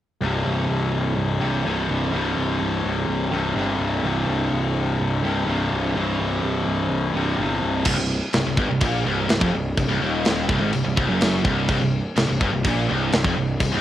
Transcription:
0.21 0.44 C1 medium
0.21 1.41 C2 medium
0.21 1.39 G2 medium
0.21 1.39 C3 medium
0.45 0.68 C1 medium
0.69 1.15 C1 medium
1.16 1.40 C1 medium
1.40 1.64 C1 medium
1.40 1.64 C2 medium
1.40 1.63 G2 medium
1.40 1.66 C3 medium
1.64 1.88 C1 medium
1.64 2.11 C2 medium
1.64 2.11 G2 medium
1.64 2.13 C3 medium
1.89 2.12 C1 medium
2.11 2.36 C1 medium
2.11 3.34 C2 medium
2.11 3.31 G2 medium
2.11 3.30 C3 loud
2.37 2.59 C1 medium
2.60 2.83 C1 medium
2.84 3.07 C1 medium
3.07 3.31 C1 medium
3.31 3.54 C1 medium
3.31 3.55 C2 medium
3.31 3.55 G2 medium
3.31 3.57 C3 medium
3.55 3.78 G1 medium
3.55 4.03 C2 medium
3.55 4.02 G2 medium
3.55 4.06 C3 medium
3.79 4.02 C1 medium
4.03 4.26 C1 medium
4.03 5.26 C2 medium
4.03 5.22 G2 medium
4.03 5.23 C3 loud
4.27 4.50 C1 medium
4.52 4.98 C1 medium
4.99 5.22 C1 medium
5.23 5.46 C1 medium
5.23 5.47 C2 medium
5.23 5.47 G2 medium
5.23 5.49 C3 medium
5.47 5.70 C1 medium
5.47 5.95 C2 medium
5.47 5.94 G2 medium
5.47 5.98 C3 medium
5.71 5.94 C1 medium
5.94 6.18 C1 medium
5.94 7.13 C2 medium
5.94 7.14 G2 medium
5.94 7.13 C3 loud
6.19 6.42 C1 medium
6.42 6.65 C1 medium
6.66 6.88 C1 medium
6.89 7.13 C1 medium
7.14 7.37 C1 medium
7.14 7.36 C2 medium
7.14 7.37 G2 medium
7.14 7.37 C3 medium
7.37 7.61 G1 medium
7.37 7.84 C2 medium
7.37 7.85 G2 medium
7.37 7.86 C3 medium
7.62 7.85 C1 medium
7.85 7.97 C1 loud
7.85 7.96 C2 loud
7.85 kick loud
7.85 crash loud
7.85 crash medium
7.97 8.20 C1 medium
7.97 8.17 C2 medium
8.33 8.45 C1 medium
8.33 8.45 C2 medium
8.33 snare loud
8.33 crash medium
8.46 8.56 C1 medium
8.46 8.57 C2 medium
8.57 8.68 G1 loud
8.57 8.69 G2 loud
8.57 kick loud
8.70 8.81 C1 medium
8.70 8.81 C2 medium
8.80 9.04 A#1 medium
8.80 9.05 A#2 loud
8.80 kick loud
8.80 crash medium
9.05 9.28 C1 medium
9.05 9.29 C2 medium
9.29 9.40 C1 medium
9.29 9.41 C2 medium
9.29 snare loud
9.29 crash medium
9.41 9.52 F1 loud
9.41 9.53 F2 loud
9.41 kick loud
9.52 9.75 C1 medium
9.52 9.73 C2 medium
9.77 9.88 C1 medium
9.77 9.87 C2 medium
9.77 kick medium
9.77 crash medium
9.88 10.00 C1 loud
9.88 10.00 C2 loud
10.01 10.46 D#1 loud
10.01 10.48 D#2 loud
10.25 snare loud
10.25 crash medium
10.48 10.60 C1 loud
10.48 10.60 C2 loud
10.48 kick loud
10.61 10.72 G#1 loud
10.61 10.72 G#2 medium
10.73 10.84 C1 medium
10.73 10.85 C2 medium
10.73 crash medium
10.86 10.96 C1 medium
10.86 10.96 C2 medium
10.97 11.08 C1 medium
10.97 11.08 C2 loud
10.97 kick loud
11.09 11.42 F#1 loud
11.09 11.44 F#2 loud
11.21 snare loud
11.21 crash medium
11.44 11.67 C1 loud
11.44 11.68 C2 loud
11.44 kick loud
11.69 11.80 C1 loud
11.69 11.79 C2 loud
11.69 kick loud
11.69 crash medium
11.80 12.04 C1 medium
11.80 11.99 C2 medium
12.16 12.28 C1 medium
12.16 12.27 C2 medium
12.16 snare loud
12.16 crash medium
12.28 12.40 C1 medium
12.28 12.40 C2 medium
12.41 12.52 G1 loud
12.41 12.52 G2 loud
12.41 kick loud
12.53 12.64 C1 medium
12.53 12.65 C2 medium
12.65 12.87 A#1 medium
12.65 12.88 A#2 loud
12.65 kick loud
12.65 crash medium
12.89 13.11 C1 loud
12.89 13.12 C2 loud
13.12 13.24 C1 medium
13.12 13.23 C2 medium
13.12 snare loud
13.12 crash medium
13.24 13.35 F1 loud
13.24 13.35 F2 loud
13.24 kick loud
13.36 13.59 C1 medium
13.36 13.55 C2 medium
13.60 13.71 C1 medium
13.60 13.70 C2 medium
13.60 kick medium
13.60 crash medium
13.72 13.81 C1 loud
13.72 13.81 C2 loud

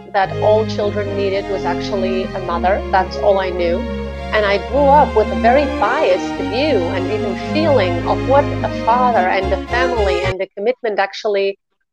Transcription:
0.23 0.76 G#1 soft
0.23 0.50 D#3 medium
0.23 0.76 G#4 medium
0.23 0.76 G#4 soft
0.23 0.80 C5 soft
0.23 0.76 D#5 soft
0.52 1.07 G#3 medium
0.80 1.37 G1 soft
0.80 0.88 F4 soft
0.80 1.09 C5 soft
0.80 1.35 D#5 soft
1.08 1.37 C4 medium
1.08 1.16 D#4 soft
1.08 1.37 A#4 soft
1.36 2.47 F1 soft
1.36 1.64 D#4 medium
1.36 1.92 G#4 soft
1.36 1.93 G#4 soft
1.36 2.48 C5 soft
1.36 1.93 F5 soft
1.65 1.93 C4 medium
1.93 2.21 A#3 medium
1.93 2.49 G4 soft
1.93 2.50 G4 soft
1.93 2.48 D#5 soft
2.22 2.30 G#3 medium
2.49 4.72 C#2 soft
2.49 2.63 A#3 medium
2.49 3.05 F4 soft
2.49 3.04 F4 medium
2.49 3.05 A#4 soft
2.49 3.58 C#5 soft
2.63 2.77 G#3 medium
2.77 3.05 G3 medium
3.05 3.33 F3 medium
3.05 3.59 G#4 medium
3.05 3.60 G#4 soft
3.05 3.59 C#5 soft
3.32 3.60 G#3 medium
3.60 3.88 A#3 medium
3.60 4.15 A#4 soft
3.60 4.15 C#5 soft
3.60 4.70 C#5 soft
3.88 4.15 G#3 medium
4.16 4.24 G3 medium
4.16 4.71 A#4 soft
4.16 4.71 A#4 medium
4.16 4.72 F5 soft
4.45 4.53 F3 medium
4.73 5.81 D2 medium
4.73 5.00 F3 medium
4.73 5.27 G#4 soft
4.73 5.84 C5 soft
4.73 5.84 C5 medium
4.73 5.28 F5 soft
5.00 5.55 A#3 medium
5.29 5.84 F4 soft
5.29 5.56 G5 soft
5.55 5.83 D4 medium
5.55 5.84 G#5 soft
5.83 6.38 D#2 soft
5.83 6.39 D#4 soft
5.83 6.11 G4 medium
5.83 6.91 A#4 medium
5.83 6.37 A#4 soft
5.83 6.38 G5 soft
6.11 6.38 D#4 medium
6.38 6.92 G1 soft
6.38 6.47 C#4 medium
6.38 6.93 A#4 soft
6.38 6.93 G5 medium
6.66 6.93 C4 medium
6.93 9.14 G#1 medium
6.93 7.08 C#4 medium
6.93 7.48 G#4 medium
6.93 8.06 G#4 medium
6.93 8.57 C5 medium
6.93 8.06 F5 soft
7.09 7.22 C4 medium
7.22 7.49 A#3 medium
7.48 7.77 G#3 medium
7.48 8.03 C5 medium
7.77 8.05 C4 medium
8.04 8.33 C#4 medium
8.04 8.61 F4 medium
8.04 8.59 G#4 medium
8.04 8.59 D#5 soft
8.33 8.60 C4 medium
8.60 8.88 A#3 medium
8.60 9.14 D#4 medium
8.60 9.15 D#4 medium
8.60 9.13 C5 medium
8.60 9.13 D#5 medium
8.88 9.15 G#3 medium
9.13 9.23 C#2 medium
9.13 9.20 A#3 medium
9.13 9.67 F4 medium
9.13 9.24 G#4 medium
9.13 9.24 C5 medium
9.13 9.22 F5 medium
9.28 9.41 C4 medium
9.42 9.51 C#2 medium
9.42 9.69 C#4 medium
9.42 9.51 G#4 soft
9.42 9.51 C5 soft
9.42 9.50 F5 medium
9.68 9.78 C#2 medium
9.68 9.96 F4 medium
9.68 10.24 G#4 medium
9.68 9.79 G#4 medium
9.68 9.78 C5 medium
9.68 9.76 F5 medium
9.95 10.05 C#2 medium
9.95 10.23 G#4 medium
9.95 10.06 G#4 soft
9.95 10.06 C5 soft
9.95 10.03 F5 medium
10.22 10.32 A#1 medium
10.22 10.32 G4 medium
10.22 10.32 G4 soft
10.22 10.32 A#4 medium
10.22 10.32 C#5 medium
10.22 10.30 F5 medium

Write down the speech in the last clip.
That all children needed was actually a mother. That's all I knew. And I grew up with a very biased view and even feeling of what a father and a family and a commitment actually